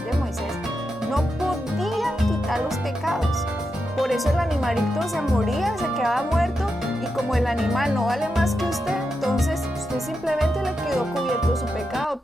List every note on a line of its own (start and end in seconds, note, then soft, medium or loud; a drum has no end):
0.00 0.11 A#2 medium
0.00 0.13 F3 medium
0.00 0.34 C4 medium
0.00 0.35 D4 medium
0.00 0.36 A#4 medium
0.00 0.37 C5 medium
0.00 0.36 D5 medium
0.12 0.46 A#2 loud
0.12 0.37 F3 medium
0.12 pandeiro medium
0.12 tamborim medium
0.12 shaker medium
0.12 surdo loud
0.26 pandeiro soft
0.26 shaker soft
0.37 0.54 F3 medium
0.37 0.54 C4 medium
0.37 0.50 D4 soft
0.37 0.54 D4 medium
0.37 0.49 A#4 soft
0.37 0.64 A#4 medium
0.37 0.48 C5 soft
0.37 0.48 D5 medium
0.37 pandeiro medium
0.37 tamborim medium
0.49 0.62 F3 medium
0.49 0.63 A#4 medium
0.49 0.63 C5 medium
0.49 0.62 D5 medium
0.49 pandeiro medium
0.49 tamborim medium
0.49 shaker medium
0.63 0.97 A#2 medium
0.63 1.14 A#2 medium
0.63 0.89 G3 medium
0.63 0.89 C#4 medium
0.63 0.76 D#4 medium
0.63 0.90 D#4 medium
0.63 0.76 G4 medium
0.63 0.76 C#5 medium
0.63 1.13 C#5 medium
0.63 0.76 D#5 medium
0.63 pandeiro medium
0.63 tamborim medium
0.63 shaker medium
0.63 surdo medium
0.77 0.88 G4 soft
0.77 0.88 C#5 soft
0.77 0.89 D#5 soft
0.77 pandeiro soft
0.77 shaker soft
0.89 muted cavaquinho stroke soft
0.89 pandeiro medium
0.89 tamborim medium
0.89 shaker medium
1.01 1.13 A#2 medium
1.01 1.37 G3 medium
1.01 1.37 C#4 medium
1.01 1.38 D#4 medium
1.01 1.28 G4 medium
1.01 1.27 C#5 medium
1.01 1.27 D#5 medium
1.01 pandeiro medium
1.01 tamborim medium
1.01 shaker medium
1.16 1.65 A#2 medium
1.16 1.60 D#3 medium
1.16 pandeiro medium
1.16 shaker medium
1.16 surdo loud
1.29 1.39 G4 soft
1.29 1.40 C#5 soft
1.29 1.41 D#5 medium
1.29 pandeiro soft
1.29 shaker soft
1.40 1.57 G3 medium
1.40 1.57 C#4 medium
1.40 1.53 D#4 medium
1.40 1.57 D#4 medium
1.40 1.53 G4 medium
1.40 1.53 C#5 medium
1.40 1.52 D#5 medium
1.40 pandeiro medium
1.40 tamborim medium
1.40 shaker medium
1.53 1.67 G4 soft
1.53 1.66 C#5 soft
1.53 1.66 D#5 soft
1.53 pandeiro medium
1.53 shaker medium
1.67 1.89 G#2 loud
1.67 2.17 G#2 medium
1.67 2.03 G#3 medium
1.67 2.03 C4 medium
1.67 1.79 D#4 medium
1.67 2.03 D#4 medium
1.67 1.79 G#4 medium
1.67 1.80 C5 medium
1.67 1.79 D#5 medium
1.67 pandeiro medium
1.67 shaker medium
1.67 surdo medium
1.80 1.91 G#4 soft
1.80 1.92 C5 soft
1.80 1.92 D#5 medium
1.80 pandeiro soft
1.80 shaker soft
1.92 2.18 G#4 medium
1.92 muted cavaquinho stroke soft
1.92 pandeiro medium
1.92 tamborim medium
2.04 2.40 G#3 medium
2.04 2.40 C4 medium
2.04 2.40 D#4 medium
2.04 2.42 G#4 medium
2.04 2.43 C5 medium
2.04 2.43 D#5 medium
2.04 pandeiro medium
2.04 shaker medium
2.19 2.52 G#2 loud
2.19 2.68 D#3 medium
2.19 2.67 C5 medium
2.19 pandeiro medium
2.19 tamborim medium
2.19 shaker medium
2.19 surdo loud
2.32 pandeiro soft
2.32 shaker soft
2.43 2.66 G#3 medium
2.43 2.66 C4 medium
2.43 2.55 D#4 soft
2.43 2.66 D#4 medium
2.43 2.55 G#4 soft
2.43 2.54 C5 soft
2.43 2.54 D#5 soft
2.43 pandeiro medium
2.43 tamborim medium
2.43 shaker medium
2.55 2.67 D#3 medium
2.55 2.69 G#4 medium
2.55 2.68 C5 medium
2.55 2.68 D#5 medium
2.55 pandeiro medium
2.55 tamborim medium
2.55 shaker medium
2.70 3.19 G2 medium
2.70 3.03 G2 loud
2.70 3.05 F3 medium
2.70 3.05 B3 medium
2.70 2.82 D4 medium
2.70 3.05 D4 medium
2.70 2.82 G4 medium
2.70 2.83 B4 medium
2.70 2.83 F5 medium
2.70 pandeiro medium
2.70 tamborim medium
2.70 shaker medium
2.70 surdo medium
2.84 2.95 G4 soft
2.84 2.95 B4 soft
2.84 2.95 F5 soft
2.84 pandeiro soft
2.84 shaker soft
2.95 muted cavaquinho stroke soft
2.95 pandeiro medium
2.95 tamborim medium
3.07 3.19 D3 medium
3.07 3.42 F3 medium
3.07 3.43 B3 medium
3.07 3.43 D4 medium
3.07 3.34 G4 medium
3.07 3.33 B4 medium
3.07 3.33 F5 medium
3.07 pandeiro medium
3.07 tamborim medium
3.07 shaker medium
3.21 3.65 G2 loud
3.21 3.71 D3 medium
3.21 3.95 D5 medium
3.21 pandeiro medium
3.21 shaker medium
3.21 surdo loud
3.35 3.45 G4 soft
3.35 3.46 B4 soft
3.35 3.46 F5 soft
3.35 pandeiro soft
3.35 shaker soft
3.45 3.69 F3 medium
3.45 3.69 B3 medium
3.45 3.58 D4 medium
3.45 3.69 D4 medium
3.45 3.59 G4 medium
3.45 3.58 B4 medium
3.45 3.56 F5 medium
3.45 pandeiro medium
3.45 tamborim medium
3.45 shaker medium
3.58 3.72 G4 soft
3.58 3.72 B4 soft
3.58 3.71 F5 medium
3.58 pandeiro medium
3.58 shaker medium
3.73 3.95 G2 medium
3.73 4.22 G2 medium
3.73 3.97 D#3 medium
3.73 3.98 A#3 medium
3.73 3.98 C4 medium
3.73 3.85 D#4 medium
3.73 3.85 A#4 medium
3.73 3.85 C5 medium
3.73 3.84 D#5 medium
3.73 pandeiro medium
3.73 shaker medium
3.73 surdo medium
3.85 3.96 A#4 soft
3.85 3.97 C5 soft
3.85 3.97 D#5 soft
3.85 pandeiro soft
3.85 shaker soft
3.98 4.71 C5 medium
3.98 muted cavaquinho stroke soft
3.98 pandeiro medium
3.98 tamborim medium
4.09 4.45 D#3 medium
4.09 4.45 A#3 medium
4.09 4.46 C4 medium
4.09 4.48 A#4 medium
4.09 4.49 C5 medium
4.09 4.48 D#5 medium
4.09 pandeiro medium
4.09 shaker medium
4.25 4.57 G2 loud
4.25 4.74 G2 medium
4.25 pandeiro medium
4.25 tamborim medium
4.25 shaker medium
4.25 surdo loud
4.39 pandeiro soft
4.39 shaker soft
4.48 4.72 D#3 medium
4.48 4.72 A#3 medium
4.48 4.73 C4 medium
4.48 4.61 D#4 soft
4.48 4.62 A#4 soft
4.48 4.61 C5 medium
4.48 4.61 D#5 medium
4.48 pandeiro medium
4.48 tamborim medium
4.48 shaker medium
4.48 surdo medium
4.62 4.73 G2 loud
4.62 4.75 A#4 medium
4.62 4.75 C5 medium
4.62 4.74 D#5 medium
4.62 pandeiro medium
4.62 tamborim medium
4.62 shaker medium
4.76 5.09 G#2 loud
4.76 5.25 G#2 medium
4.76 5.01 D#3 medium
4.76 5.01 G#3 medium
4.76 5.01 C4 medium
4.76 4.88 D#4 medium
4.76 4.88 G#4 medium
4.76 5.01 G#4 medium
4.76 4.88 C5 medium
4.76 4.88 D#5 medium
4.76 pandeiro medium
4.76 tamborim medium
4.76 shaker medium
4.76 surdo medium
4.89 5.01 G#4 soft
4.89 5.01 C5 soft
4.89 5.01 D#5 soft
4.89 pandeiro soft
4.89 shaker soft
5.01 5.74 C5 medium
5.01 muted cavaquinho stroke soft
5.01 pandeiro medium
5.01 tamborim medium
5.01 shaker medium
5.13 5.25 D#3 medium
5.13 5.27 D#3 medium
5.13 5.49 G#3 medium
5.13 5.49 C4 medium
5.13 5.39 G#4 medium
5.13 5.39 C5 medium
5.13 5.38 D#5 medium
5.13 pandeiro medium
5.13 tamborim medium
5.13 shaker medium
5.28 5.72 G#2 medium
5.28 5.52 D#3 medium
5.28 pandeiro medium
5.28 shaker medium
5.28 surdo loud
5.41 5.52 G#4 soft
5.41 5.52 C5 soft
5.41 5.52 D#5 medium
5.41 pandeiro soft
5.41 shaker soft
5.52 5.68 D#3 medium
5.52 5.68 G#3 medium
5.52 5.69 C4 medium
5.52 5.64 D#4 medium
5.52 5.64 G#4 medium
5.52 5.64 C5 medium
5.52 5.62 D#5 medium
5.52 pandeiro medium
5.52 tamborim medium
5.63 5.77 G#4 soft
5.63 5.77 C5 soft
5.63 5.76 D#5 soft
5.63 pandeiro medium
5.63 shaker medium
5.78 6.27 A#2 medium
5.78 6.01 A#2 medium
5.78 6.03 F3 medium
5.78 6.03 G#3 medium
5.78 6.03 D4 medium
5.78 5.90 G#4 medium
5.78 5.91 A#4 medium
5.78 6.51 D5 medium
5.78 5.90 D5 medium
5.78 5.91 F5 medium
5.78 pandeiro medium
5.78 shaker medium
5.78 surdo medium
5.92 6.03 A#4 soft
5.92 6.03 D5 medium
5.92 6.03 F5 soft
5.92 pandeiro soft
5.92 shaker soft
6.04 muted cavaquinho stroke soft
6.04 pandeiro medium
6.04 tamborim medium
6.16 6.51 F3 medium
6.16 6.51 G#3 medium
6.16 6.51 D4 medium
6.16 6.55 A#4 medium
6.16 6.54 D5 medium
6.16 6.55 F5 medium
6.16 pandeiro medium
6.16 shaker medium
6.31 6.79 F2 medium
6.31 6.63 A#2 loud
6.31 pandeiro medium
6.31 tamborim medium
6.31 shaker medium
6.31 surdo loud
6.45 pandeiro soft
6.45 shaker soft
6.55 6.77 F3 medium
6.55 6.78 G#3 medium
6.55 6.78 D4 medium
6.55 6.67 G#4 soft
6.55 6.68 A#4 soft
6.55 6.66 D5 medium
6.55 6.67 F5 soft
6.55 pandeiro medium
6.55 tamborim medium
6.55 surdo medium
6.67 6.79 F3 medium
6.67 6.81 A#4 medium
6.67 6.80 D5 medium
6.67 6.80 F5 medium
6.67 pandeiro medium
6.67 tamborim medium
6.67 shaker medium
6.81 7.04 A#2 loud
6.81 7.31 A#2 medium
6.81 7.06 F3 medium
6.81 7.07 G#3 medium
6.81 7.07 D4 medium
6.81 6.93 G#4 medium
6.81 6.94 A#4 medium
6.81 6.93 D5 medium
6.81 7.54 F5 medium
6.81 6.94 F5 medium
6.81 pandeiro medium
6.81 tamborim medium
6.81 shaker medium
6.81 surdo medium
6.94 7.05 A#4 soft
6.94 7.06 D5 medium
6.94 7.05 F5 soft
6.94 pandeiro soft
6.94 shaker soft
7.06 7.30 C3 medium
7.06 muted cavaquinho stroke soft
7.06 pandeiro medium
7.06 tamborim medium
7.06 shaker medium
7.18 7.54 F3 medium
7.18 7.54 G#3 medium
7.18 7.55 D4 medium
7.18 7.45 A#4 medium
7.18 7.44 D5 medium
7.18 7.44 F5 medium
7.18 pandeiro medium
7.18 tamborim medium
7.18 shaker medium
7.33 7.82 F2 medium
7.33 7.56 A#2 medium
7.33 pandeiro medium
7.33 shaker medium
7.33 surdo loud
7.46 7.56 A#4 soft
7.46 7.57 D5 soft
7.46 7.57 F5 soft
7.46 pandeiro soft
7.46 shaker soft
7.57 7.81 G#2 medium
7.57 7.74 F3 medium
7.57 7.74 G#3 medium
7.57 7.74 D4 medium
7.57 7.69 G#4 medium
7.57 7.69 A#4 medium
7.57 7.68 D5 medium
7.57 8.31 D#5 medium
7.57 7.69 F5 medium
7.57 pandeiro medium
7.57 tamborim medium
7.57 shaker medium
7.69 7.83 A#4 soft
7.69 7.82 D5 soft
7.69 7.82 F5 soft
7.69 pandeiro medium
7.69 shaker medium
7.82 8.06 G#2 medium
7.82 8.34 G#2 medium
7.82 8.19 G3 medium
7.82 8.20 C4 medium
7.82 7.95 G4 medium
7.82 7.96 C5 medium
7.82 7.96 D#5 medium
7.82 7.95 G#5 medium
7.82 pandeiro medium
7.82 shaker medium
7.82 surdo medium
7.86 8.20 D#4 medium
7.96 8.07 C5 soft
7.96 8.08 D#5 soft
7.96 8.08 G#5 medium
7.96 pandeiro soft
7.96 shaker soft
8.08 muted cavaquinho stroke soft
8.08 pandeiro medium
8.08 tamborim medium
8.08 shaker medium
8.20 8.57 G3 medium
8.20 8.57 C4 medium
8.20 8.57 D#4 medium
8.20 8.59 C5 medium
8.20 8.59 D#5 medium
8.20 8.59 G#5 medium
8.20 pandeiro medium
8.20 shaker medium
8.35 8.68 G#2 loud
8.35 8.85 D#3 medium
8.35 8.59 C5 medium
8.35 pandeiro medium
8.35 tamborim medium
8.35 shaker medium
8.35 surdo loud
8.49 pandeiro soft
8.49 shaker soft
8.59 8.76 G3 medium
8.59 8.76 C4 medium
8.59 8.76 D#4 medium
8.59 8.72 G4 soft
8.59 8.73 C5 soft
8.59 9.33 C#5 medium
8.59 8.71 D#5 medium
8.59 8.71 G#5 medium
8.59 pandeiro medium
8.59 tamborim medium
8.72 8.84 A#2 medium
8.72 8.86 C5 medium
8.72 8.85 D#5 medium
8.72 8.85 G#5 medium
8.72 pandeiro medium
8.72 tamborim medium
8.72 shaker medium
8.87 9.20 C#3 loud
8.87 9.36 C#3 medium
8.87 9.22 F3 medium
8.87 9.22 G#3 medium
8.87 9.22 C#4 medium
8.87 8.99 F4 medium
8.87 8.99 G#4 medium
8.87 8.99 C#5 medium
8.87 8.99 F5 medium
8.87 pandeiro medium
8.87 tamborim medium
8.87 shaker medium
8.87 surdo medium
9.00 9.11 G#4 soft
9.00 9.11 C#5 soft
9.00 9.11 F5 soft
9.00 pandeiro soft
9.00 shaker soft
9.11 muted cavaquinho stroke soft
9.11 pandeiro medium
9.11 tamborim medium
9.11 shaker medium
9.23 9.36 G#2 medium
9.23 9.59 F3 medium
9.23 9.59 G#3 medium
9.23 9.60 C#4 medium
9.23 9.50 G#4 medium
9.23 9.50 C#5 medium
9.23 9.49 F5 medium
9.23 pandeiro medium
9.23 tamborim medium
9.23 shaker medium
9.38 9.88 G#2 medium
9.38 9.82 C#3 medium
9.38 10.11 D#5 medium
9.38 pandeiro medium
9.38 shaker medium
9.38 surdo loud
9.51 9.62 G#4 soft
9.51 9.62 C#5 soft
9.51 9.63 F5 medium
9.51 pandeiro soft
9.51 shaker soft
9.62 9.86 F3 medium
9.62 9.86 G#3 medium
9.62 9.86 C#4 medium
9.62 9.75 F4 medium
9.62 9.75 G#4 medium
9.62 9.75 C#5 medium
9.62 9.74 F5 medium
9.62 pandeiro medium
9.62 tamborim medium
9.75 9.88 G#4 soft
9.75 9.88 C#5 soft
9.75 9.88 F5 soft
9.75 pandeiro medium
9.75 shaker medium
9.89 10.12 C3 medium
9.89 10.39 C3 medium
9.89 10.12 D#3 medium
9.89 10.12 G#3 medium
9.89 10.01 D#4 medium
9.89 10.12 D#4 medium
9.89 10.01 G#4 medium
9.89 10.02 C5 medium
9.89 10.00 D#5 medium
9.89 pandeiro medium
9.89 shaker medium
9.89 surdo medium
10.02 10.13 G#4 soft
10.02 10.13 C5 soft
10.02 10.14 D#5 medium
10.02 pandeiro soft
10.02 shaker soft
10.13 10.30 D#3 medium
10.13 10.30 G#3 medium
10.13 10.31 D#4 medium
10.13 muted cavaquinho stroke soft
10.13 pandeiro medium
10.13 tamborim medium
10.26 10.64 G#4 medium
10.26 10.65 C5 medium
10.26 10.65 D#5 medium
10.26 pandeiro medium
10.26 shaker medium
10.41 10.74 C3 loud
10.41 10.90 C3 medium
10.41 10.88 D#3 medium
10.41 10.89 G#3 medium
10.41 10.89 D#4 medium
10.41 11.14 D#5 medium
10.41 pandeiro medium
10.41 tamborim medium
10.41 shaker medium
10.41 surdo loud
10.54 pandeiro soft
10.54 shaker soft
10.64 10.77 D#4 soft
10.64 10.77 G#4 soft
10.64 10.77 C5 medium
10.64 10.75 D#5 medium
10.64 pandeiro medium
10.64 tamborim medium
10.64 shaker medium
10.76 10.89 D#3 loud
10.76 10.90 G#4 medium
10.76 10.90 C5 medium
10.76 10.90 D#5 medium
10.76 pandeiro medium
10.76 tamborim medium
10.76 shaker medium
10.91 11.41 F3 medium
10.91 11.25 F3 loud
10.91 11.16 G#3 medium
10.91 11.16 C4 medium
10.91 11.17 G4 medium
10.91 11.03 G#4 medium
10.91 11.04 C5 medium
10.91 11.04 F5 medium
10.91 11.04 G5 medium
10.91 pandeiro medium
10.91 tamborim medium
10.91 shaker medium
10.91 surdo medium
11.05 11.15 C5 soft
11.05 11.16 F5 soft
11.05 11.16 G5 soft
11.05 pandeiro soft
11.05 shaker soft
11.16 11.90 D5 medium
11.16 muted cavaquinho stroke soft
11.16 pandeiro medium
11.16 tamborim medium
11.16 shaker medium
11.28 11.40 C3 medium
11.28 11.64 G#3 medium
11.28 11.64 C4 medium
11.28 11.65 G4 medium
11.28 11.55 C5 medium
11.28 11.54 F5 medium
11.28 11.54 G5 medium
11.28 pandeiro medium
11.28 tamborim medium
11.28 shaker medium
11.43 11.92 C3 medium
11.43 11.87 G3 medium
11.43 pandeiro medium
11.43 shaker medium
11.43 surdo loud
11.55 11.67 C5 soft
11.55 11.68 F5 soft
11.55 11.67 G5 medium
11.55 pandeiro soft
11.55 shaker soft
11.67 11.85 G#3 medium
11.67 11.85 C4 medium
11.67 11.86 G4 medium
11.67 11.80 G#4 medium
11.67 11.80 C5 medium
11.67 11.79 F5 medium
11.67 11.78 G5 medium
11.67 pandeiro medium
11.67 tamborim medium
11.67 shaker medium
11.79 11.93 C5 soft
11.79 11.93 F5 soft
11.79 11.92 G5 medium
11.79 pandeiro medium
11.79 shaker medium
11.93 12.04 C3 medium
11.93 12.04 C3 loud
11.93 12.04 A#3 medium
11.93 12.04 D#4 medium
11.93 12.04 G4 medium
11.93 12.04 A#4 medium
11.93 12.04 C5 medium
11.93 12.04 D#5 medium
11.93 pandeiro medium
11.93 shaker medium
11.93 surdo medium